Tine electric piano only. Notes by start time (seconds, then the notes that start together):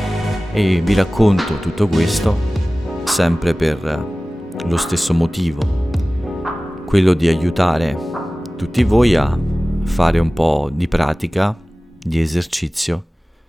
Already playing: F#3 B3 D#4 G#4
0.52 F#3 A#3 B3 D#4 G#4
1.16 F#3 A#3 B3 D#4 G#4
2.01 F#3 A#3 B3 D#4 G#4
2.22 F#3 B3 C#4 D#4 G#4
2.85 F#3 B3 C#4 D#4 G#4
3.91 F#3 B3 C#4 D#4 G#4
4.54 F#3 B3 C#4 D#4
4.58 G#4
5.60 F#3 B3 C#4 D#4 G#4
6.23 F#3 B3 C#4 D#4 G#4
7.29 F#3 B3 C#4 D#4 G#4
7.92 F#3 B3 C#4 D#4
7.96 G#4
8.76 F#3 A#3 C#4
8.80 F4 G#4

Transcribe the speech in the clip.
e vi racconto tutto questo sempre per lo stesso motivo, quello di aiutare tutti voi a fare un po' di pratica, di esercizio